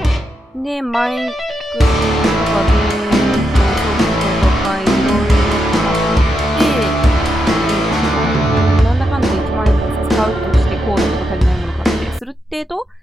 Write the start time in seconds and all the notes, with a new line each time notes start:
0.04 kick, crash
0.95 E5
1.06 D5
1.17 E5
1.28 D5
1.39 E5
1.50 D5
1.61 D5
1.80 D1 D2 A2 D3 D4 F#4 A4 D5, kick, crash
1.92 snare
2.02 ride
2.23 A1 A2 E3 A3 E4 A4 E5, snare, ride
2.46 ride
2.68 D1 D2 A2 D3 D4 F#4 A4 D5, kick, ride
2.89 muted overdriven electric guitar stroke, muted picked electric bass stroke, ride
3.11 C2 C3 G3 C4, snare, ride
3.33 D1 D2 A2, ride
3.54 D1 D2 A2 D3, kick, ride
3.67 snare
3.77 ride
3.98 A1 A2 E3 A3 E4 A4 E5, snare, ride
4.11 snare
4.21 ride
4.42 D1 D2 A2 D3 D4 F#4 A4 D5, kick, ride
4.64 muted picked electric bass stroke, muted overdriven electric guitar stroke, ride
4.86 C2 C3 G3 C4, snare, ride
5.08 D1 D2 A2, ride
5.30 D1 D2 A2 D3, kick, ride
5.51 ride
5.73 A1 A2 E3 A3 E4 A4 E5, snare, ride
5.95 ride
6.16 D2 D3 A3 D4 F#4 A4 D5, kick, ride
6.39 ride
6.60 snare, ride
6.82 ride
7.03 D1 D2 A2 D3, kick, ride
7.25 ride
7.47 A1 A2 E3 A3 E4 A4 E5, snare, ride
7.58 snare
7.69 ride
7.91 D2 D3 A3 D4 F#4 A4 D5, snare
8.03 snare
8.13 high tom
8.24 high tom
8.35 mid tom
8.46 mid tom
8.57 floor tom
8.68 floor tom
8.79 D1, kick, crash
8.99 D1 F#3 A3 D4
9.22 D1 C4, snare, crash
9.43 D1 C#4
9.48 D4
9.66 D1, kick, crash
9.87 D1
10.09 D1, snare, crash
10.13 F4
10.31 D1 F4
10.53 D1 F#3 A3 D4, kick, crash
10.76 D1 C4
10.97 D1 F#3, snare, crash
11.01 D4
11.20 D1 F#3 A3 D4
11.41 D1, kick, crash
11.63 D1
11.84 D1, snare, crash
12.06 D1